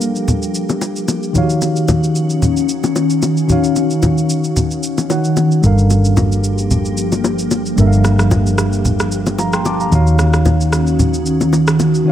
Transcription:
Already playing: ambient pad F3 A#3 G4, tine electric piano G3 D4 A4 A#4 F5
0.01 shaker
0.16 shaker
0.28 low conga, shaker
0.42 shaker
0.55 shaker
0.69 high bongo, low bongo, shaker
0.81 high bongo, shaker
0.96 shaker
1.08 high bongo, low bongo, shaker
1.23 shaker
1.33 tine electric piano D#3 D#4 F4 C#5, ambient pad D#3 C#4 F#4, low conga, shaker
1.38 tine electric piano F#4 F5
1.50 shaker
1.62 low bongo, shaker
1.76 shaker
1.88 high bongo, low conga, shaker
2.04 shaker
2.15 shaker
2.30 shaker
2.42 low conga, shaker
2.57 shaker
2.69 shaker
2.84 high bongo, low bongo, shaker
2.96 high bongo, shaker
3.10 shaker
3.22 high bongo, low bongo, shaker
3.37 shaker
3.47 tine electric piano D#3 D#4 F#4 C#5, low conga, shaker
3.52 tine electric piano F5
3.64 shaker
3.76 low bongo, shaker
3.90 shaker
4.02 high bongo, low conga, shaker
4.18 shaker
4.30 shaker
4.44 shaker
4.56 low conga, shaker
4.71 shaker
4.83 shaker
4.98 high bongo, low bongo, shaker
5.09 tine electric piano D#3 D#4 F#4 C#5 F#5, high bongo, shaker
5.24 shaker
5.37 high bongo, low bongo, shaker
5.51 shaker
5.62 fingered electric bass G1, ambient pad F3 A#3 G4, tine electric piano G3 D4 A4 A#4, low conga, shaker
5.67 tine electric piano F5
5.78 shaker
5.90 low bongo, shaker
6.05 shaker
6.17 high bongo, low conga, shaker
6.32 shaker
6.44 shaker
6.58 shaker
6.71 low conga, shaker
6.85 shaker
6.97 shaker
7.12 high bongo, low bongo, shaker
7.24 high bongo, shaker
7.39 shaker
7.51 high bongo, low bongo, shaker
7.66 shaker
7.76 fingered electric bass G1, tine electric piano G3 D4 A4 A#4, low conga, shaker
7.81 tine electric piano E5
7.87 tine electric piano F5
7.93 shaker
8.04 cross-stick, low bongo, shaker
8.19 cross-stick, shaker
8.31 high bongo, low conga, shaker
8.46 shaker
8.58 cross-stick, shaker
8.73 shaker
8.85 low conga, shaker
8.99 cross-stick, shaker
9.12 shaker
9.26 high bongo, low bongo, shaker
9.38 tine electric piano F5 A#5, high bongo, shaker
9.53 tine electric piano G5 C6, cross-stick, shaker
9.65 tine electric piano A5 D6, high bongo, low bongo, shaker
9.80 tine electric piano F5 A#5, shaker
9.90 fingered electric bass D#2, tine electric piano D#3 D#4 F#4 C#5, ambient pad D#3 C#4 F#4, low conga, shaker
9.95 tine electric piano F5
10.07 shaker
10.19 cross-stick, low bongo, shaker
10.33 cross-stick, shaker
10.45 high bongo, low conga, shaker
10.61 shaker
10.72 cross-stick, shaker
10.87 shaker
10.99 low conga, shaker
11.14 shaker
11.26 shaker
11.41 high bongo, low bongo, shaker
11.53 high bongo, shaker
11.67 cross-stick, shaker
11.80 high bongo, low bongo, shaker
11.94 shaker
12.04 tine electric piano D#3 D#4 F#4 C#5

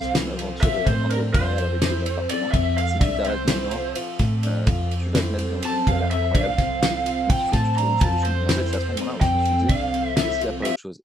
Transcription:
Already playing: picked electric bass C2, analog synth pad F3 C4 A4 C5, lead electric guitar F5
0.13 grand piano E4, snare, ride
0.37 grand piano F4, ride
0.61 grand piano F4, lead electric guitar E5, kick, ride
0.86 picked electric bass A2, lead electric guitar C5, kick, ride
1.10 grand piano D4, lead electric guitar A#4, ride
1.33 picked electric bass F2, analog synth pad F3 C4 A4 E5, grand piano F4, lead electric guitar C5, kick, ride
1.58 ride
1.82 grand piano E4, snare, ride
2.06 ride
2.29 grand piano C4, lead electric guitar D5, ride
2.52 picked electric bass F2, grand piano C4, lead electric guitar E5, kick, ride
2.78 lead electric guitar F5, ride
2.99 picked electric bass C2, grand piano D4, lead electric guitar E5, kick, ride
3.24 grand piano C4, lead electric guitar C5, ride
3.48 grand piano E4, snare, ride
3.71 grand piano F4, ride
3.95 grand piano F4, ride
4.19 picked electric bass A2, kick, snare, ride
4.43 grand piano D4, ride
4.65 picked electric bass F2, analog synth pad F3 C4 A4 C5, grand piano F4, kick, ride
4.91 ride
5.15 grand piano E4, snare, ride
5.39 ride
5.62 grand piano C4, lead electric guitar A5, ride
5.85 picked electric bass F2, grand piano C4, lead electric guitar F5, kick, ride
6.11 lead electric guitar E5, ride
6.34 picked electric bass C2, grand piano D4, lead electric guitar F5, kick, ride
6.58 grand piano C4, kick, snare, ride
6.82 grand piano E4, snare, ride
7.06 grand piano F4, ride
7.30 grand piano F4, lead electric guitar G5, kick, ride
7.53 picked electric bass A2, lead electric guitar A5, kick, snare, ride
7.76 grand piano D4, lead electric guitar A#5, ride
7.99 picked electric bass F2, analog synth pad F3 C4 A4 C5, grand piano F4, lead electric guitar A5, kick, ride
8.23 lead electric guitar C5, ride
8.49 grand piano E4, snare, ride
8.73 ride
8.97 grand piano C4, ride
9.21 picked electric bass F2, grand piano C4, lead electric guitar G5, kick, snare, ride
9.45 ride
9.69 picked electric bass C2, grand piano D4, lead electric guitar F5, kick, ride
9.93 grand piano C4, ride
10.06 lead electric guitar E5
10.17 grand piano E4, lead electric guitar E5, snare, ride
10.41 grand piano F4, ride
10.63 grand piano F4, lead electric guitar E5, ride

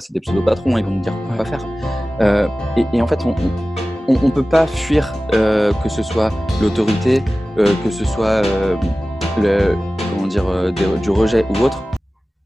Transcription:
0.27 fingered electric bass F1, steel-string acoustic guitar F3 A3 C4 F4 C5
0.46 steel-string acoustic guitar C4 F4 C5
0.65 fingered electric bass G1, steel-string acoustic guitar A3 C4 F4 C5
0.84 steel-string acoustic guitar C4 F4 C5
1.04 fingered electric bass A1, steel-string acoustic guitar F3 A3 C4 F4 C5
1.24 steel-string acoustic guitar C4 F4 C5
1.43 fingered electric bass A#1, steel-string acoustic guitar A3 C4 F4 C5
1.62 steel-string acoustic guitar C4 F4 C5
1.82 fingered electric bass C2, steel-string acoustic guitar C3 E3 G3 C4 E4 C5
2.02 steel-string acoustic guitar G3 C4 E4 C5
2.20 fingered electric bass C2, steel-string acoustic guitar G3 C4 E4 C5
2.40 steel-string acoustic guitar G3 C4 E4 C5
2.59 fingered electric bass D2, steel-string acoustic guitar C3 E3 G3 C4 E4 C5
2.78 steel-string acoustic guitar G3 C4 E4 C5
2.98 fingered electric bass E2, steel-string acoustic guitar G3 C4 E4 C5
3.18 steel-string acoustic guitar G3 C4 E4 C5
3.37 fingered electric bass F2, steel-string acoustic guitar F3 A3 C4 F4 C5, kick, closed hi-hat
3.57 steel-string acoustic guitar C4 F4 C5, closed hi-hat
3.76 steel-string acoustic guitar A3 C4 F4 C5, cross-stick, closed hi-hat
3.96 steel-string acoustic guitar C4 F4 C5
4.15 fingered electric bass C2, steel-string acoustic guitar F3 A3 C4 F4 C5, kick, closed hi-hat
4.34 steel-string acoustic guitar C4 F4 C5, closed hi-hat
4.54 steel-string acoustic guitar A3 C4 F4 C5, cross-stick, closed hi-hat
4.74 steel-string acoustic guitar C4 F4 C5, kick, closed hi-hat
4.93 fingered electric bass C2, steel-string acoustic guitar C3 E3 G3 C4 E4 C5, kick, closed hi-hat
5.13 steel-string acoustic guitar G3 C4 E4 C5, closed hi-hat
5.32 steel-string acoustic guitar G3 C4 E4 C5, cross-stick, closed hi-hat
5.51 steel-string acoustic guitar G3 C4 E4 C5
5.71 fingered electric bass D2, steel-string acoustic guitar C3 E3 G3 C4 E4 C5, kick, closed hi-hat
5.90 steel-string acoustic guitar G3 C4 E4 C5, closed hi-hat
6.10 fingered electric bass E2, steel-string acoustic guitar G3 C4 E4 C5, cross-stick, closed hi-hat
6.29 steel-string acoustic guitar G3 C4 E4 C5, kick, closed hi-hat
6.49 fingered electric bass F1, steel-string acoustic guitar F3 A3 C4 F4 C5, kick, crash
6.68 steel-string acoustic guitar C4 F4 C5
6.88 fingered electric bass G1, steel-string acoustic guitar F3 A3 C4 F4 C5, snare, closed hi-hat
7.07 steel-string acoustic guitar C4 F4 C5, closed hi-hat
7.25 fingered electric bass A1, steel-string acoustic guitar A3 C4 F4 C5, kick, closed hi-hat
7.46 steel-string acoustic guitar C4 F4 C5
7.65 fingered electric bass A#1, steel-string acoustic guitar F3 A3 C4 F4 C5, snare, closed hi-hat
7.84 steel-string acoustic guitar C4 F4 C5, closed hi-hat
8.04 fingered electric bass C2, steel-string acoustic guitar C3 E3 G3 C4 E4 C5, kick, closed hi-hat
8.24 steel-string acoustic guitar G3 C4 E4 C5
8.43 fingered electric bass C2, steel-string acoustic guitar C3 E3 G3 C4 E4 C5, snare, closed hi-hat
8.62 steel-string acoustic guitar G3 C4 E4 C5, closed hi-hat
8.81 fingered electric bass D2, steel-string acoustic guitar G3 C4 E4 C5, kick, closed hi-hat
9.01 steel-string acoustic guitar G3 C4 E4 C5
9.21 fingered electric bass E2, steel-string acoustic guitar C3 E3 G3 C4 E4 C5, snare, closed hi-hat
9.40 steel-string acoustic guitar G3 C4 E4 C5, closed hi-hat
9.59 fingered electric bass F2, steel-string acoustic guitar F3 A3 C4 F4 C5, kick, closed hi-hat
9.79 steel-string acoustic guitar C4 F4 C5
9.98 steel-string acoustic guitar F3 A3 C4 F4 C5, snare, closed hi-hat
10.18 steel-string acoustic guitar C4 F4 C5, closed hi-hat
10.37 fingered electric bass E2, steel-string acoustic guitar A3 C4 F4 C5, kick, closed hi-hat
10.57 steel-string acoustic guitar C4 F4 C5
10.76 fingered electric bass D2, steel-string acoustic guitar F3 A3 C4 F4 C5, snare, closed hi-hat
10.96 steel-string acoustic guitar C4 F4 C5, closed hi-hat
11.15 fingered electric bass C2, steel-string acoustic guitar C3 E3 G3 C4 E4 C5, kick, closed hi-hat
11.35 steel-string acoustic guitar G3 C4 E4 C5
11.54 steel-string acoustic guitar C3 E3 G3 C4 E4 C5, snare, closed hi-hat
11.73 steel-string acoustic guitar G3 C4 E4 C5, closed hi-hat
11.93 fingered electric bass G1, steel-string acoustic guitar G3 C4, kick, closed hi-hat

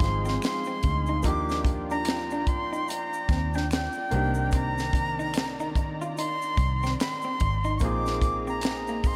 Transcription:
Already playing: grand piano G3, analog synth pad D#4 F5 G#5, flute C6
0.00 fingered electric bass G#1, grand piano F3 G#3 C4 D#4 G#4, muted clean electric guitar stroke, kick, snare, closed hi-hat
0.25 clean electric guitar C4, snare, shaker
0.42 flute C6, finger snap, snare, closed hi-hat, shaker
0.64 clean electric guitar C4, shaker
0.83 fingered electric bass D2, muted clean electric guitar stroke, kick, closed hi-hat
1.06 clean electric guitar D#4, shaker
1.23 fingered electric bass D#2, grand piano F3 A#3 D4 D#4, clean electric guitar D#4, analog synth pad F4 D5 G5, flute D6, kick, closed hi-hat, shaker
1.27 grand piano G4
1.49 snare, shaker
1.65 muted clean electric guitar stroke, kick, closed hi-hat
1.90 clean electric guitar D4, flute A#5, shaker
2.05 finger snap, snare, closed hi-hat, shaker
2.31 clean electric guitar D4, shaker
2.47 flute C6, muted clean electric guitar stroke, kick, closed hi-hat
2.73 clean electric guitar D#4, shaker
2.88 flute A#5, muted clean electric guitar stroke, closed hi-hat, shaker
3.13 shaker
3.29 fingered electric bass D#2, clean electric guitar C4, kick, snare, closed hi-hat
3.54 clean electric guitar D4, flute G5, snare, shaker
3.71 flute G5, finger snap, snare, closed hi-hat, shaker
3.92 shaker
4.11 fingered electric bass C2, analog synth pad D#3 A#5, grand piano A#3 C4 D4 D#4, clean electric guitar A#3, closed hi-hat
4.15 grand piano G4
4.34 shaker
4.51 clean electric guitar C4, flute A#5, kick, closed hi-hat, shaker
4.78 snare, shaker
4.93 muted clean electric guitar stroke, kick, closed hi-hat
5.19 clean electric guitar D#4, shaker
5.34 finger snap, snare, closed hi-hat, shaker
5.60 clean electric guitar D#4, shaker
5.75 muted clean electric guitar stroke, kick, closed hi-hat
6.02 clean electric guitar F4, shaker
6.17 clean electric guitar D#4, flute C6, closed hi-hat, shaker
6.42 shaker
6.57 fingered electric bass C2, muted clean electric guitar stroke, kick, closed hi-hat
6.83 clean electric guitar C4, snare, shaker
7.00 flute C6, finger snap, snare, closed hi-hat, shaker
7.22 clean electric guitar C4, shaker
7.40 fingered electric bass G#1, muted clean electric guitar stroke, kick, closed hi-hat
7.64 clean electric guitar D#4, shaker
7.78 fingered electric bass A#1, grand piano A#3 C4, analog synth pad G#4 D#5 A#5, flute C#6, kick, closed hi-hat, shaker
7.82 clean electric guitar A#3, grand piano D#4 F4 G#4, flute D6
8.06 snare, shaker
8.22 muted clean electric guitar stroke, kick, closed hi-hat, shaker
8.47 clean electric guitar C4, flute A#5, shaker
8.61 finger snap, snare, closed hi-hat, shaker
8.87 clean electric guitar A#3, shaker
9.04 flute C6, muted clean electric guitar stroke, kick, open hi-hat, shaker

